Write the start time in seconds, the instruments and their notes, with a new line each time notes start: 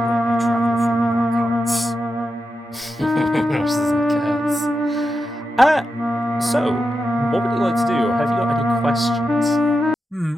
Already playing: cello section A#2, duduk A#3
3.00 duduk D#4
3.51 duduk D#4
3.59 cello section A#2, duduk D4
5.92 duduk A#3
6.48 duduk B3
6.97 duduk B3
7.04 duduk A#3
9.28 duduk D4
9.82 duduk D#4